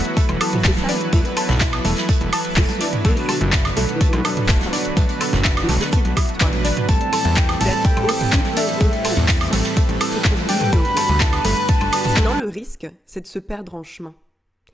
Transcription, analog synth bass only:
0, 0, Header, 1, 2, 480
1, 0, Start_track
1, 0, Tempo, 480000
1, 1128, Time_signature, 4, 2, 24, 8
1, 12399, End_track
2, 0, Start_track
2, 0, Title_t, "Analog synth bass"
2, 0, Program_c, 0, 38
2, 289, Note_on_c, 0, 28, 99
2, 373, Note_off_c, 0, 28, 0
2, 648, Note_on_c, 0, 28, 90
2, 734, Note_off_c, 0, 28, 0
2, 1128, Note_on_c, 0, 28, 101
2, 1214, Note_off_c, 0, 28, 0
2, 1489, Note_on_c, 0, 35, 86
2, 1792, Note_off_c, 0, 35, 0
2, 1846, Note_on_c, 0, 28, 88
2, 1933, Note_off_c, 0, 28, 0
2, 2208, Note_on_c, 0, 28, 99
2, 2292, Note_off_c, 0, 28, 0
2, 2568, Note_on_c, 0, 28, 91
2, 2654, Note_off_c, 0, 28, 0
2, 3048, Note_on_c, 0, 35, 105
2, 3134, Note_off_c, 0, 35, 0
2, 3408, Note_on_c, 0, 30, 88
2, 3711, Note_off_c, 0, 30, 0
2, 3767, Note_on_c, 0, 35, 86
2, 3853, Note_off_c, 0, 35, 0
2, 4129, Note_on_c, 0, 35, 101
2, 4212, Note_off_c, 0, 35, 0
2, 4488, Note_on_c, 0, 35, 91
2, 4573, Note_off_c, 0, 35, 0
2, 4967, Note_on_c, 0, 35, 99
2, 5053, Note_off_c, 0, 35, 0
2, 5329, Note_on_c, 0, 30, 87
2, 5632, Note_off_c, 0, 30, 0
2, 5687, Note_on_c, 0, 35, 84
2, 5773, Note_off_c, 0, 35, 0
2, 6049, Note_on_c, 0, 35, 95
2, 6133, Note_off_c, 0, 35, 0
2, 6408, Note_on_c, 0, 33, 98
2, 6712, Note_off_c, 0, 33, 0
2, 6888, Note_on_c, 0, 33, 98
2, 6974, Note_off_c, 0, 33, 0
2, 7249, Note_on_c, 0, 40, 88
2, 7552, Note_off_c, 0, 40, 0
2, 7608, Note_on_c, 0, 33, 90
2, 7694, Note_off_c, 0, 33, 0
2, 7969, Note_on_c, 0, 33, 101
2, 8053, Note_off_c, 0, 33, 0
2, 8327, Note_on_c, 0, 33, 91
2, 8413, Note_off_c, 0, 33, 0
2, 8807, Note_on_c, 0, 33, 101
2, 8893, Note_off_c, 0, 33, 0
2, 9168, Note_on_c, 0, 40, 86
2, 9471, Note_off_c, 0, 40, 0
2, 9528, Note_on_c, 0, 33, 89
2, 9614, Note_off_c, 0, 33, 0
2, 9889, Note_on_c, 0, 33, 100
2, 9972, Note_off_c, 0, 33, 0
2, 10247, Note_on_c, 0, 33, 94
2, 10333, Note_off_c, 0, 33, 0
2, 10728, Note_on_c, 0, 31, 99
2, 10814, Note_off_c, 0, 31, 0
2, 11089, Note_on_c, 0, 38, 86
2, 11392, Note_off_c, 0, 38, 0
2, 11447, Note_on_c, 0, 31, 88
2, 11533, Note_off_c, 0, 31, 0
2, 11809, Note_on_c, 0, 31, 99
2, 11893, Note_off_c, 0, 31, 0
2, 12168, Note_on_c, 0, 31, 94
2, 12254, Note_off_c, 0, 31, 0
2, 12399, End_track
0, 0, End_of_file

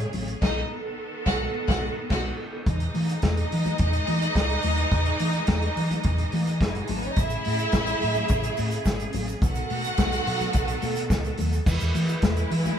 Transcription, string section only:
0, 0, Header, 1, 2, 480
1, 0, Start_track
1, 0, Key_signature, 4, "major"
1, 0, Tempo, 562324
1, 358, Time_signature, 4, 2, 24, 8
1, 10910, End_track
2, 0, Start_track
2, 0, Title_t, "String section"
2, 0, Program_c, 0, 48
2, 0, Note_on_c, 0, 49, 76
2, 0, Note_on_c, 0, 57, 73
2, 0, Note_on_c, 0, 68, 83
2, 340, Note_off_c, 0, 49, 0
2, 341, Note_off_c, 0, 68, 0
2, 342, Note_off_c, 0, 57, 0
2, 362, Note_on_c, 0, 51, 76
2, 363, Note_on_c, 0, 69, 91
2, 364, Note_on_c, 0, 59, 69
2, 2261, Note_off_c, 0, 51, 0
2, 2262, Note_off_c, 0, 59, 0
2, 2262, Note_off_c, 0, 69, 0
2, 2280, Note_on_c, 0, 63, 77
2, 2284, Note_on_c, 0, 52, 82
2, 2286, Note_on_c, 0, 56, 75
2, 6086, Note_off_c, 0, 63, 0
2, 6088, Note_off_c, 0, 52, 0
2, 6089, Note_off_c, 0, 56, 0
2, 6122, Note_on_c, 0, 57, 72
2, 6124, Note_on_c, 0, 49, 79
2, 6126, Note_on_c, 0, 68, 88
2, 8021, Note_off_c, 0, 57, 0
2, 8022, Note_off_c, 0, 49, 0
2, 8023, Note_off_c, 0, 68, 0
2, 8040, Note_on_c, 0, 69, 91
2, 8045, Note_on_c, 0, 59, 65
2, 8047, Note_on_c, 0, 51, 82
2, 9938, Note_off_c, 0, 69, 0
2, 9941, Note_off_c, 0, 59, 0
2, 9942, Note_off_c, 0, 51, 0
2, 9949, Note_on_c, 0, 52, 76
2, 9951, Note_on_c, 0, 56, 73
2, 9955, Note_on_c, 0, 64, 89
2, 10910, Note_off_c, 0, 52, 0
2, 10910, Note_off_c, 0, 56, 0
2, 10910, Note_off_c, 0, 64, 0
2, 10910, End_track
0, 0, End_of_file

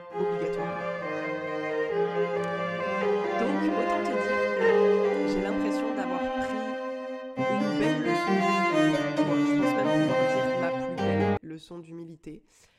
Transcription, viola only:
0, 0, Header, 1, 2, 480
1, 0, Start_track
1, 0, Key_signature, -3, "minor"
1, 0, Tempo, 447094
1, 129, Time_signature, 4, 2, 24, 8
1, 4926, Tempo, 464037
1, 7806, Tempo, 449102
1, 12081, End_track
2, 0, Start_track
2, 0, Title_t, "Viola"
2, 0, Program_c, 0, 41
2, 137, Note_on_c, 0, 53, 48
2, 565, Note_off_c, 0, 53, 0
2, 631, Note_on_c, 0, 53, 52
2, 1049, Note_off_c, 0, 53, 0
2, 1105, Note_on_c, 0, 51, 47
2, 1526, Note_off_c, 0, 51, 0
2, 1578, Note_on_c, 0, 51, 51
2, 2001, Note_off_c, 0, 51, 0
2, 2058, Note_on_c, 0, 53, 55
2, 2476, Note_off_c, 0, 53, 0
2, 2533, Note_on_c, 0, 53, 54
2, 2951, Note_off_c, 0, 53, 0
2, 3014, Note_on_c, 0, 55, 61
2, 3431, Note_off_c, 0, 55, 0
2, 3483, Note_on_c, 0, 55, 67
2, 3907, Note_off_c, 0, 55, 0
2, 3964, Note_on_c, 0, 56, 67
2, 4884, Note_off_c, 0, 56, 0
2, 4929, Note_on_c, 0, 55, 60
2, 5390, Note_off_c, 0, 55, 0
2, 5402, Note_on_c, 0, 55, 56
2, 5884, Note_on_c, 0, 60, 58
2, 5900, Note_off_c, 0, 55, 0
2, 7599, Note_off_c, 0, 60, 0
2, 7808, Note_on_c, 0, 60, 64
2, 8055, Note_on_c, 0, 62, 67
2, 8071, Note_off_c, 0, 60, 0
2, 8288, Note_on_c, 0, 63, 76
2, 8304, Note_off_c, 0, 62, 0
2, 8521, Note_off_c, 0, 63, 0
2, 8528, Note_on_c, 0, 65, 68
2, 8762, Note_off_c, 0, 65, 0
2, 8768, Note_on_c, 0, 67, 68
2, 8817, Note_off_c, 0, 67, 0
2, 8893, Note_on_c, 0, 65, 72
2, 9242, Note_off_c, 0, 65, 0
2, 9255, Note_on_c, 0, 63, 79
2, 9487, Note_off_c, 0, 63, 0
2, 9494, Note_on_c, 0, 62, 65
2, 9735, Note_on_c, 0, 63, 66
2, 9751, Note_off_c, 0, 62, 0
2, 9854, Note_on_c, 0, 62, 73
2, 9870, Note_off_c, 0, 63, 0
2, 10210, Note_on_c, 0, 60, 73
2, 10226, Note_off_c, 0, 62, 0
2, 10447, Note_on_c, 0, 63, 73
2, 10463, Note_off_c, 0, 60, 0
2, 10688, Note_off_c, 0, 63, 0
2, 10696, Note_on_c, 0, 60, 70
2, 11400, Note_off_c, 0, 60, 0
2, 11658, Note_on_c, 0, 55, 77
2, 11877, Note_off_c, 0, 55, 0
2, 11897, Note_on_c, 0, 56, 78
2, 12081, Note_off_c, 0, 56, 0
2, 12081, End_track
0, 0, End_of_file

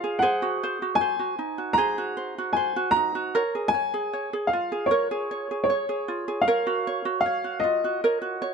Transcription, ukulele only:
0, 0, Header, 1, 2, 480
1, 0, Start_track
1, 0, Key_signature, -5, "major"
1, 0, Tempo, 780133
1, 132, Time_signature, 4, 2, 24, 8
1, 5253, End_track
2, 0, Start_track
2, 0, Title_t, "Ukulele"
2, 0, Program_c, 0, 24
2, 0, Note_on_c, 0, 65, 47
2, 0, Note_on_c, 0, 68, 44
2, 0, Note_on_c, 0, 73, 57
2, 23, Note_off_c, 0, 68, 0
2, 23, Note_on_c, 0, 68, 51
2, 132, Note_off_c, 0, 73, 0
2, 135, Note_off_c, 0, 68, 0
2, 137, Note_on_c, 0, 68, 77
2, 142, Note_on_c, 0, 72, 61
2, 182, Note_off_c, 0, 65, 0
2, 259, Note_on_c, 0, 66, 54
2, 377, Note_off_c, 0, 72, 0
2, 391, Note_on_c, 0, 72, 61
2, 496, Note_off_c, 0, 66, 0
2, 505, Note_on_c, 0, 66, 52
2, 615, Note_off_c, 0, 72, 0
2, 622, Note_on_c, 0, 72, 50
2, 727, Note_off_c, 0, 66, 0
2, 735, Note_on_c, 0, 66, 42
2, 851, Note_off_c, 0, 66, 0
2, 853, Note_on_c, 0, 63, 45
2, 970, Note_off_c, 0, 68, 0
2, 973, Note_on_c, 0, 66, 40
2, 1090, Note_off_c, 0, 72, 0
2, 1093, Note_on_c, 0, 68, 69
2, 1098, Note_on_c, 0, 72, 55
2, 1211, Note_off_c, 0, 66, 0
2, 1218, Note_on_c, 0, 66, 55
2, 1328, Note_off_c, 0, 72, 0
2, 1335, Note_on_c, 0, 72, 53
2, 1455, Note_off_c, 0, 66, 0
2, 1467, Note_on_c, 0, 66, 51
2, 1570, Note_off_c, 0, 72, 0
2, 1578, Note_on_c, 0, 72, 57
2, 1693, Note_off_c, 0, 66, 0
2, 1700, Note_on_c, 0, 66, 53
2, 1813, Note_off_c, 0, 63, 0
2, 1823, Note_on_c, 0, 63, 47
2, 1931, Note_off_c, 0, 66, 0
2, 1938, Note_on_c, 0, 66, 53
2, 2055, Note_off_c, 0, 72, 0
2, 2057, Note_off_c, 0, 68, 0
2, 2060, Note_on_c, 0, 70, 70
2, 2064, Note_on_c, 0, 73, 66
2, 2103, Note_off_c, 0, 66, 0
2, 2106, Note_off_c, 0, 63, 0
2, 2184, Note_on_c, 0, 68, 50
2, 2300, Note_off_c, 0, 68, 0
2, 2302, Note_off_c, 0, 73, 0
2, 2302, Note_on_c, 0, 73, 54
2, 2423, Note_on_c, 0, 68, 48
2, 2541, Note_off_c, 0, 70, 0
2, 2544, Note_off_c, 0, 73, 0
2, 2544, Note_on_c, 0, 73, 48
2, 2657, Note_off_c, 0, 68, 0
2, 2666, Note_on_c, 0, 68, 47
2, 2787, Note_off_c, 0, 68, 0
2, 2789, Note_on_c, 0, 65, 52
2, 2903, Note_on_c, 0, 68, 47
2, 3018, Note_off_c, 0, 68, 0
2, 3020, Note_on_c, 0, 70, 68
2, 3023, Note_off_c, 0, 73, 0
2, 3023, Note_on_c, 0, 73, 60
2, 3142, Note_off_c, 0, 70, 0
2, 3145, Note_on_c, 0, 68, 53
2, 3265, Note_off_c, 0, 73, 0
2, 3267, Note_on_c, 0, 73, 51
2, 3378, Note_off_c, 0, 68, 0
2, 3390, Note_on_c, 0, 68, 42
2, 3503, Note_off_c, 0, 73, 0
2, 3506, Note_on_c, 0, 73, 58
2, 3616, Note_off_c, 0, 68, 0
2, 3624, Note_on_c, 0, 68, 51
2, 3740, Note_off_c, 0, 65, 0
2, 3743, Note_on_c, 0, 65, 50
2, 3856, Note_off_c, 0, 68, 0
2, 3864, Note_on_c, 0, 68, 54
2, 3982, Note_off_c, 0, 68, 0
2, 3985, Note_on_c, 0, 70, 75
2, 3987, Note_off_c, 0, 73, 0
2, 3989, Note_on_c, 0, 73, 68
2, 4099, Note_off_c, 0, 65, 0
2, 4102, Note_on_c, 0, 66, 55
2, 4226, Note_off_c, 0, 73, 0
2, 4229, Note_on_c, 0, 73, 63
2, 4332, Note_off_c, 0, 66, 0
2, 4339, Note_on_c, 0, 66, 56
2, 4465, Note_off_c, 0, 73, 0
2, 4465, Note_on_c, 0, 73, 50
2, 4572, Note_off_c, 0, 66, 0
2, 4577, Note_off_c, 0, 70, 0
2, 4579, Note_on_c, 0, 66, 43
2, 4698, Note_on_c, 0, 65, 46
2, 4816, Note_off_c, 0, 66, 0
2, 4826, Note_on_c, 0, 66, 50
2, 4944, Note_off_c, 0, 66, 0
2, 4946, Note_on_c, 0, 70, 67
2, 4949, Note_off_c, 0, 73, 0
2, 4949, Note_on_c, 0, 73, 58
2, 5053, Note_off_c, 0, 70, 0
2, 5055, Note_on_c, 0, 66, 56
2, 5177, Note_off_c, 0, 73, 0
2, 5179, Note_on_c, 0, 73, 54
2, 5253, Note_off_c, 0, 65, 0
2, 5253, Note_off_c, 0, 66, 0
2, 5253, Note_off_c, 0, 73, 0
2, 5253, End_track
0, 0, End_of_file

